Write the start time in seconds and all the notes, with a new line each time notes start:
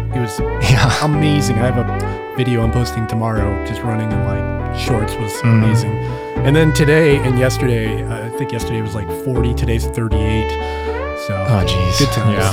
Already playing: A1 D4 F#4 A4
0.11 D4 F#4 A4 C#5
0.38 A1 D4 F#4 A4 A#4 C#5
0.57 B4
0.86 D4 F#4 A4 C#5
1.13 G1 D4 G4 B4
1.60 D4 F#4 B4
1.87 D4 F#4 G4 A4 B4
2.34 D4 G4 B4
2.62 D2 D4 F#4 G4 B4
2.75 F#4
3.09 D4 F#4 B4
3.36 D2 D4 E4 F#4 G4 B4
3.84 D4 F#4 B4
4.11 E1 D4 E4 G4 B4
4.59 D4 E4 F#4 B4
4.86 D4 E4 G4 A4 B4
5.34 D4 E4 B4
5.61 B1 D4 E4 G4 A#4 B4
5.79 A4
6.09 D4 E4 A4 B4
6.35 B1 D4 E4 G4 B4
6.83 D4 E4 B4
7.10 A1 C#4 E4 G4 A4
7.58 C#4 E4 A4
7.85 C#4 E4 G4 A4
8.32 C#4 E4 A4
8.60 E2 C#4 E4 G4 A4
9.08 C#4 E4 A4
9.35 C#2 C#4 E4 G4 A4
9.82 C#4 E4 A4
10.11 D2 D4 F#4 A4 C#5
10.59 D4 F#4 C#5
10.85 D4 F#4 A4 D5
11.36 D4 F#4
11.61 A1 D4 F#4 A4 C#5
12.09 D4 F#4 C#5
12.36 A1 D4 F#4 A4 D5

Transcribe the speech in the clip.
It was Yeah. amazing. I have a video I'm posting tomorrow just running in like shorts was Mm-hmm. amazing. And then today and yesterday, uh, I think yesterday was like 40. Today's 38. So Oh, jeez. good times. Yeah.